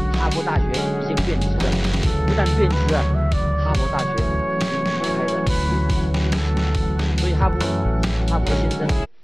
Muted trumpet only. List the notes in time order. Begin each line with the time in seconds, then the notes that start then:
Already playing: F#4
0.35 G#4
2.05 A4
2.72 B4
2.91 C#5
3.15 E5
3.33 D5
3.75 C#5
5.48 B4
6.34 A4
7.21 A4
8.91 G#4